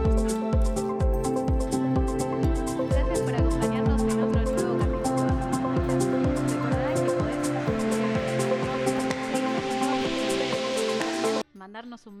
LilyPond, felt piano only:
\new Staff \with { instrumentName = "Felt piano" } { \time 4/4 \key c \major \tempo 4 = 126 a8 r8 c''8 g'8 c''8 c'8 r8 c'8 | g'8 c'8 e'8 r8 c''8 a'8 e'8 a8 | a8 r8 c''8 f'8 c''8 c'8 r8 c'8 | f'8 c'8 d'8 r8 c''8 f'8 d'8 d'8 |
a8 r8 c''8 g'8 c''8 c'8 r8 c'8 | g'8 c'8 e'8 r8 c''8 a'8 e'8 a8 | }